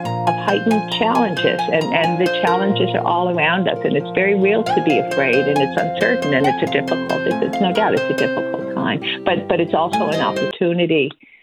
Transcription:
Already playing: steel-string acoustic guitar F3 D4 F4
0.04 steel-string acoustic guitar A#2, resonator guitar played with a steel bar A#5
0.27 resonator guitar played with a steel bar G#5
0.45 steel-string acoustic guitar F4, resonator guitar played with a steel bar C5
0.70 steel-string acoustic guitar F3, resonator guitar played with a steel bar G#5
0.92 resonator guitar played with a steel bar A#5
1.13 steel-string acoustic guitar A#4, resonator guitar played with a steel bar G#5
1.37 steel-string acoustic guitar F3, resonator guitar played with a steel bar C5
1.59 resonator guitar played with a steel bar G#5
1.80 steel-string acoustic guitar F4, resonator guitar played with a steel bar A#5
2.04 steel-string acoustic guitar F3 D4, resonator guitar played with a steel bar G#5
2.26 resonator guitar played with a steel bar C5
2.45 steel-string acoustic guitar F4, resonator guitar played with a steel bar A#4
2.70 steel-string acoustic guitar A#2
3.10 steel-string acoustic guitar F4
3.34 steel-string acoustic guitar F3
3.76 steel-string acoustic guitar A#4
4.00 steel-string acoustic guitar F3
4.42 steel-string acoustic guitar F4
4.66 steel-string acoustic guitar F3 D4, resonator guitar played with a steel bar G#5
4.90 resonator guitar played with a steel bar F5
5.08 steel-string acoustic guitar F4, resonator guitar played with a steel bar C5
5.32 steel-string acoustic guitar F2, resonator guitar played with a steel bar C5
5.56 resonator guitar played with a steel bar G#5
5.74 steel-string acoustic guitar C4, resonator guitar played with a steel bar F5
5.97 steel-string acoustic guitar F3, resonator guitar played with a steel bar C5
6.22 resonator guitar played with a steel bar C5
6.40 steel-string acoustic guitar A4
6.44 resonator guitar played with a steel bar G#5
6.63 steel-string acoustic guitar C3
6.67 resonator guitar played with a steel bar F5
6.87 resonator guitar played with a steel bar C5
7.06 steel-string acoustic guitar C4, resonator guitar played with a steel bar C5
7.30 steel-string acoustic guitar F3 A3, resonator guitar played with a steel bar G#5
7.53 resonator guitar played with a steel bar F5
7.71 steel-string acoustic guitar C4, resonator guitar played with a steel bar A#4
7.95 steel-string acoustic guitar C3, resonator guitar played with a steel bar C5
8.18 resonator guitar played with a steel bar C5
8.37 steel-string acoustic guitar E4
8.61 steel-string acoustic guitar G3
9.01 steel-string acoustic guitar G4
9.26 steel-string acoustic guitar G2
9.67 steel-string acoustic guitar E4
9.92 steel-string acoustic guitar G3 A3, resonator guitar played with a steel bar G#5
10.12 steel-string acoustic guitar C4, resonator guitar played with a steel bar D#5
10.33 steel-string acoustic guitar E4, resonator guitar played with a steel bar C5

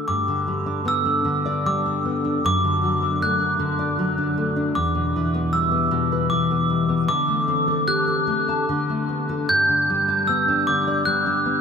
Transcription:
0.08 nylon-string guitar G2, glockenspiel D6
0.28 nylon-string guitar D3
0.48 nylon-string guitar G3
0.66 nylon-string guitar D4
0.85 nylon-string guitar B3, glockenspiel E6
1.05 nylon-string guitar D4
1.25 nylon-string guitar D3
1.45 nylon-string guitar D5
1.66 nylon-string guitar G3, glockenspiel D6
1.86 nylon-string guitar D4
2.05 nylon-string guitar B3
2.24 nylon-string guitar D4
2.44 nylon-string guitar F#2, glockenspiel D6
2.64 nylon-string guitar D3
2.84 nylon-string guitar F#3
3.02 nylon-string guitar D4
3.22 nylon-string guitar A3, glockenspiel F#6
3.39 nylon-string guitar D4
3.59 nylon-string guitar D3
3.79 nylon-string guitar D5
3.99 nylon-string guitar F#3
4.18 nylon-string guitar D4
4.38 nylon-string guitar A3
4.56 nylon-string guitar D4
4.75 nylon-string guitar E2, glockenspiel D6
4.95 nylon-string guitar B2
5.16 nylon-string guitar E3
5.34 nylon-string guitar B3
5.53 nylon-string guitar G3, glockenspiel E6
5.71 nylon-string guitar B3
5.91 nylon-string guitar B2
6.12 nylon-string guitar B4
6.30 nylon-string guitar E3, glockenspiel D6
6.51 nylon-string guitar B3
6.70 nylon-string guitar G3
6.89 nylon-string guitar B3
7.08 nylon-string guitar D3, glockenspiel D6
7.28 nylon-string guitar A3
7.48 nylon-string guitar C4
7.68 nylon-string guitar A4
7.87 nylon-string guitar G4, glockenspiel F#6
8.07 nylon-string guitar A4
8.27 nylon-string guitar A3
8.48 nylon-string guitar A5
8.69 nylon-string guitar D3
8.89 nylon-string guitar A3
9.09 nylon-string guitar B3
9.29 nylon-string guitar A4
9.49 nylon-string guitar G2, glockenspiel G6
9.69 nylon-string guitar D3
9.90 nylon-string guitar G3
10.08 nylon-string guitar D4
10.27 nylon-string guitar B3, glockenspiel E6
10.48 nylon-string guitar D4
10.67 nylon-string guitar D3, glockenspiel D6
10.87 nylon-string guitar D5
11.05 nylon-string guitar G3, glockenspiel F#6
11.26 nylon-string guitar D4
11.46 nylon-string guitar B3

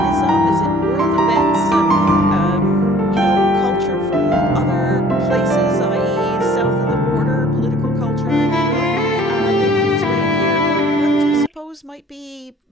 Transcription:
Already playing: grand piano C2 G5
0.13 grand piano G2
0.29 grand piano E3 A#5
0.48 grand piano G3
0.65 grand piano D4
0.82 grand piano G4
0.99 grand piano E4 C6
1.18 grand piano G4 A#5
1.36 grand piano D4 A5
1.54 grand piano G3 A#5
1.72 grand piano E3 D6
1.90 grand piano G2 C6
2.07 grand piano G1 G2 D6
2.26 grand piano D3
2.43 grand piano F3
2.62 grand piano G3
2.81 grand piano A#3
2.99 grand piano A4
3.17 grand piano F4 G5
3.37 grand piano G4
3.55 grand piano A4
3.74 grand piano G3
3.92 grand piano F3
4.13 grand piano D3 E5
4.32 grand piano F1 F2 F5
4.51 grand piano C3
4.70 grand piano F3
4.90 grand piano G3
5.10 grand piano C4 E5
5.30 grand piano A4 C5
5.50 grand piano F4 D5
5.73 grand piano G4
5.95 grand piano A4 C5
6.17 grand piano G3 A4
6.40 grand piano F3 A#4
6.64 grand piano C3
6.87 grand piano D2 A4
7.12 grand piano A2
7.35 grand piano F3
7.59 grand piano A3
7.83 grand piano C4
8.06 grand piano A4
8.27 cello D4, grand piano F4
8.50 cello E4, grand piano A4
8.72 grand piano C4, cello F4
8.93 grand piano A3
8.98 cello A4
9.15 grand piano F3, cello G4
9.40 grand piano A2
9.62 grand piano G2
9.82 grand piano D3
10.03 grand piano A#3, cello E4
10.21 grand piano D4
10.40 grand piano G4
10.59 grand piano D4
10.75 cello D4, grand piano G4
10.96 grand piano D4
11.13 grand piano G4
11.33 grand piano A#3

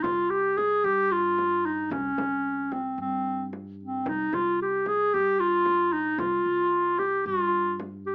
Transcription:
0.03 upright bass C2, clarinet F4, frame drum
0.30 clarinet G4
0.57 clarinet G#4, frame drum
0.84 upright bass G2, clarinet G4
1.12 clarinet F4
1.38 frame drum
1.66 clarinet D#4
1.90 upright bass C2, clarinet C#4, frame drum
2.17 upright bass C2, frame drum
2.72 clarinet C4, frame drum
2.98 upright bass G2, clarinet C4
3.53 frame drum
3.83 clarinet C4
4.05 upright bass C2, clarinet D#4, frame drum
4.33 upright bass C2, clarinet F4, frame drum
4.62 clarinet G4
4.86 clarinet G#4, frame drum
5.14 upright bass G2, clarinet G4
5.40 clarinet F4
5.66 frame drum
5.93 clarinet D#4
6.18 upright bass C2, clarinet F4, frame drum
6.46 upright bass C2
6.98 clarinet G4, frame drum
7.26 upright bass G2, clarinet F4
7.80 frame drum
8.06 clarinet G4

